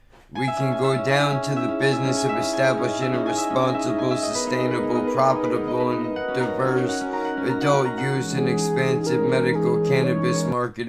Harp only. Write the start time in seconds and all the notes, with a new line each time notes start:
0.35 G#5
0.48 E5
0.60 C#4
0.72 G#5
0.84 E5
0.96 C#4
1.08 G#5
1.20 E5
1.32 C#4
1.56 E5
1.68 C#4
1.80 G#5
1.93 E5
2.05 C#4
2.17 G#5
2.29 E5
2.41 C#4
2.53 G#5
2.77 C#4
3.02 E5
3.14 C#4
3.26 G#5
3.38 E5
3.50 C#4
3.62 G#5
3.74 E5
3.86 C#4
3.98 G#5
4.10 E5
4.23 D#5
4.35 B4
4.47 D#4
4.59 D#5
4.71 B4
4.83 D#4
4.95 D#5
5.07 B4
5.19 D#4
5.43 B4
5.55 D#4
5.68 D#5
5.80 B4
5.92 D#4
6.04 D#5
6.16 F#5
6.28 C#4
6.40 A#5
6.64 C#4
6.89 F#5
7.01 C#4
7.13 A#5
7.25 F#5
7.37 C#4
7.49 A#5
7.61 F#5
7.73 C#4
7.85 A#5
7.98 F#5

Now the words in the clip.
We can go down to the business of establishing a responsible, sustainable, profitable, and diverse adult use and expansive medical cannabis market